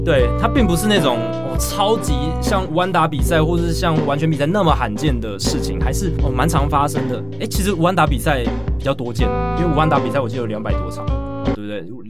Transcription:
Already playing: A#1 A#2 E3 C#4 G4 A#4
0.14 B2 F#3
0.19 B1 D4, kick, closed hi-hat
0.24 A4 B4
0.57 F#1 F#4, kick, closed hi-hat
0.95 E4, finger snap, snare, closed hi-hat
1.33 closed hi-hat
1.55 D4, kick
1.70 D4, closed hi-hat
1.96 snare
2.07 B1 B3, kick, closed hi-hat
2.45 finger snap, snare, closed hi-hat
2.82 closed hi-hat
3.15 A2 E3
3.19 A1 B3, kick, closed hi-hat
3.25 C4 G4 B4
3.57 closed hi-hat
3.95 finger snap, snare, closed hi-hat
4.33 closed hi-hat
4.69 kick, closed hi-hat
4.96 snare
5.07 kick, closed hi-hat
5.41 A#1 A#2 E3 C4, closed hi-hat
5.46 G4 A#4, finger snap, snare
5.51 C#4
5.81 G#1, kick, closed hi-hat
6.06 closed hi-hat
6.13 A2 E3
6.19 A1 C4 D4, kick, closed hi-hat
6.24 G4 B4
6.57 E1, kick, closed hi-hat
6.95 finger snap, snare, closed hi-hat
7.32 closed hi-hat
7.55 kick
7.69 closed hi-hat
8.07 A1, kick, closed hi-hat
8.45 finger snap, snare, closed hi-hat
8.68 kick
8.81 closed hi-hat
9.05 closed hi-hat
9.15 A2 E3
9.19 A1 A3 B3, kick, closed hi-hat
9.25 G4 B4
9.57 closed hi-hat
9.83 C4
9.95 finger snap, snare, closed hi-hat
10.33 closed hi-hat
10.69 D4, kick, closed hi-hat
10.96 D4
11.07 C#4, kick, closed hi-hat
11.43 A#1 A#2 E3 C#4, snare, closed hi-hat
11.48 G4 A#4, finger snap

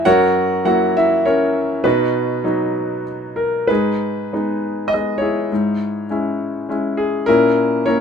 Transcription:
0.05 F#2 F#4 A#4 C#5 F#5
0.65 F#3 A#3 E4 F#4 F#5
0.97 E4 E5
1.25 C#4 A#4 C#5
1.84 B2 B3 D#4 F#4 B4
2.44 F#3 B3 D#4
3.36 A#4
3.67 G#2 D#4 G#4 B4
4.33 G#3 B3 D#4
4.88 D#5
4.94 G#3 B3 D#5
5.18 E4 G#4 C#5
5.52 G#2
6.10 G#3 C#4 E4
6.69 G#3 C#4 E4
6.97 G#4
7.26 A#2 C#4 E4 A#4
7.86 A#3 C#4 E4 A#4 C#5

